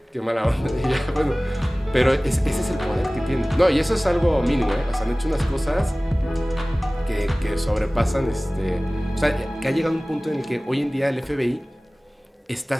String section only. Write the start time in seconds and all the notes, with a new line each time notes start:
0.44 F#3
0.83 E4
0.89 G#5
1.32 A3
4.23 E3
5.16 B4
8.00 F#3
8.09 E4
8.18 A3 G#5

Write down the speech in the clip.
qué mala onda. Y ya, bueno. Pero es- ese es el poder que tienen. No, y eso es algo mínimo, ¿eh? O sea, han hecho unas cosas que, que sobrepasan este. O sea, que ha llegado un punto en el que hoy en día el FBI está